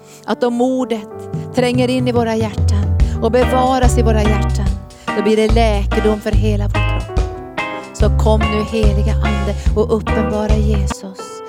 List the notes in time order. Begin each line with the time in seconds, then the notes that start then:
1.34 high tom
1.58 high tom
1.74 mid tom
1.99 mid tom
2.16 mid tom
2.41 mid tom
2.58 floor tom
2.83 floor tom
3.00 D#2, kick, closed hi-hat
3.42 D#2 A#3 D#4 G4, closed hi-hat
3.66 closed hi-hat
3.83 C#2, kick, cross-stick, closed hi-hat
4.24 C2 A#3 D#4 G4, closed hi-hat
4.49 closed hi-hat
4.66 kick, closed hi-hat
4.90 closed hi-hat
5.08 A#3 D#4 G4, closed hi-hat
5.32 closed hi-hat
5.49 A#1, kick, cross-stick, closed hi-hat
5.74 closed hi-hat
5.91 A#3 D#4 G4, open hi-hat
6.33 G#1, kick, closed hi-hat
6.75 G#1 D#4 G#4 C5, closed hi-hat
7.00 closed hi-hat
7.17 kick, cross-stick, closed hi-hat
7.58 D#4 G#4 C5, closed hi-hat
7.84 closed hi-hat
8.00 C#2, kick, closed hi-hat
8.25 closed hi-hat
8.41 D#2 F4 G#4 C#5, closed hi-hat
8.67 closed hi-hat
8.83 C#2, kick, cross-stick, closed hi-hat
9.08 closed hi-hat
9.25 F4 G#4 C#5, open hi-hat
9.66 D#2, kick, closed hi-hat
10.07 D#2 A#3 D#4 G4, closed hi-hat
10.33 closed hi-hat
10.49 C#2, kick, cross-stick, closed hi-hat
10.74 muted clean electric guitar stroke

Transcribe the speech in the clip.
att om ordet tränger in i våra hjärtan och bevaras i våra hjärtan, då blir det läkedom för hela vår kropp. Så kom nu heliga Ande och uppenbara Jesus,